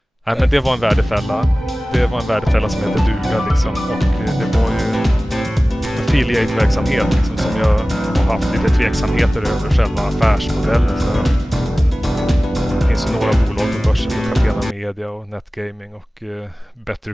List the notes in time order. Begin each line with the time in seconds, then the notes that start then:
0.39 C4 A4 B4 G5, kick
0.65 open hi-hat, high conga
0.91 kick, snare
1.17 open hi-hat, low conga
1.31 high conga
1.43 kick
1.68 open hi-hat
1.95 kick, snare, high conga
2.20 open hi-hat
2.46 F#3 C4 D4 E4 B4 D5 F#5, kick
2.60 snare
2.72 D5, open hi-hat, high conga
2.86 F#3 C4 D4 E4 B4 D5
2.98 A5, kick, snare
3.23 F#3 C4 D4 E4 C5 F#5, open hi-hat, low conga
3.38 D6, high conga
3.50 A4, kick
3.64 F#3 C4 D4 E4 B4
3.75 D6, open hi-hat
3.90 D5
4.01 F#3 C4 D4 E4 B4 D5, kick, snare, high conga
4.15 snare
4.27 F#5, open hi-hat, mid tom
4.41 D5, snare
4.53 A1 A3 C4 E4 G4 B4, kick, closed hi-hat, crash, shaker
4.67 closed hi-hat, shaker
4.79 A2, open hi-hat, high conga, shaker
4.93 A2 A3 C4 E4 G4 B4, closed hi-hat, shaker
5.05 A1, kick, snare, closed hi-hat, shaker
5.19 closed hi-hat, shaker
5.30 A2 A3 C4 E4 G4 C5, open hi-hat, shaker
5.45 closed hi-hat, high conga, shaker
5.56 A1, kick, closed hi-hat, shaker
5.70 A3 C4 E4 G4 B4, closed hi-hat, shaker
5.82 A2, open hi-hat, shaker
5.97 closed hi-hat, shaker
6.08 A1 A3 C4 E4 G4 B4, kick, snare, closed hi-hat, high conga, shaker
6.22 closed hi-hat, shaker
6.34 A2, open hi-hat, shaker
6.48 A2, closed hi-hat, shaker
6.60 D2 F#3 C4 D4 E4 B4, kick, closed hi-hat, shaker
6.74 snare, closed hi-hat, shaker
6.85 A1, open hi-hat, high conga, shaker
7.00 A1 F#3 C4 D4 E4 B4, closed hi-hat, shaker
7.11 D2, kick, snare, closed hi-hat, shaker
7.26 closed hi-hat, shaker
7.37 A1 F#3 C4 D4 E4 C5, open hi-hat, low conga, shaker
7.52 closed hi-hat, high conga, shaker
7.64 D2, kick, closed hi-hat, shaker
7.77 F#3 C4 D4 E4 B4, muted slap bass stroke, closed hi-hat, shaker
7.90 A1, open hi-hat, shaker
8.04 closed hi-hat, shaker
8.15 D2 F#3 C4 D4 E4 B4, kick, snare, closed hi-hat, high conga, shaker
8.30 closed hi-hat, shaker
8.42 A1, open hi-hat, shaker
8.56 A1, closed hi-hat, shaker
8.67 G2 G3 B3 D4 F#4 A4, kick, closed hi-hat, shaker
8.81 closed hi-hat, shaker
8.93 G1, open hi-hat, high conga, shaker
9.07 G1 G3 B3 D4 F#4 A4, closed hi-hat, shaker
9.19 G2, kick, snare, closed hi-hat, shaker
9.33 closed hi-hat, shaker
9.44 G1 G3 B3 D4 F#4 B4, open hi-hat, shaker
9.59 closed hi-hat, high conga, shaker
9.71 G2, kick, closed hi-hat, shaker
9.85 G3 B3 D4 F#4 A4, closed hi-hat, shaker
9.97 G1, open hi-hat, shaker
10.11 closed hi-hat, shaker
10.22 G2 G3 B3 D4 F#4 A4, kick, snare, closed hi-hat, high conga, shaker
10.37 closed hi-hat, shaker
10.49 G1, open hi-hat, shaker
10.62 G1, closed hi-hat, shaker
10.74 E2 G3 B3 D4 E4 B4, kick, closed hi-hat, shaker
10.88 snare, closed hi-hat, shaker
11.00 E1, open hi-hat, high conga, shaker
11.14 E1 G3 B3 D4 E4 B4, closed hi-hat, shaker
11.26 E2, kick, snare, closed hi-hat, shaker
11.40 closed hi-hat, shaker
11.52 E1 G3 B3 D4 E4 D5, open hi-hat, low conga, shaker
11.65 closed hi-hat, high conga, shaker
11.78 E2, kick, closed hi-hat, shaker
11.91 G3 B3 D4 E4 B4, muted slap bass stroke, closed hi-hat, shaker
12.03 E1 G3 B3 D4 E4 D5, open hi-hat, shaker
12.17 G3 B3 D4 E4 D5, closed hi-hat, shaker
12.29 E2, kick, snare, closed hi-hat, high conga, shaker
12.43 G3 B3 D4 E4 B4, closed hi-hat, shaker
12.55 E1, open hi-hat, shaker
12.69 E1, closed hi-hat, shaker
12.81 A1 A3 C4 E4 G4 B4, kick, closed hi-hat, high bongo, shaker
12.94 closed hi-hat, shaker
13.07 A2, open hi-hat, high conga, shaker
13.21 A2 A3 C4 E4 G4 B4, closed hi-hat, high bongo, shaker
13.32 A1, kick, snare, closed hi-hat, shaker
13.46 closed hi-hat, shaker
13.58 A2 A3 C4 E4 G4 C5, open hi-hat, shaker
13.72 closed hi-hat, high bongo, high conga, shaker
13.84 A1, kick, closed hi-hat, shaker
13.98 A3 C4 E4 G4 B4, closed hi-hat, shaker
14.10 A2, open hi-hat, high bongo, shaker
14.24 closed hi-hat, shaker
14.36 A1 A3 C4 E4 G4 B4, kick, snare, closed hi-hat, high conga, shaker
14.50 closed hi-hat, shaker
14.62 A2, open hi-hat, high bongo, shaker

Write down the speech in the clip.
Nej, men det var en värdefälla. Det var en värdefälla som heter duga liksom och eh, det var ju affiliate-verksamhet liksom som jag har haft lite tveksamheter över själva affärsmodellen. Så där. Det finns ju några bolag på börsen då Catena Media och Netgaming och eh, Better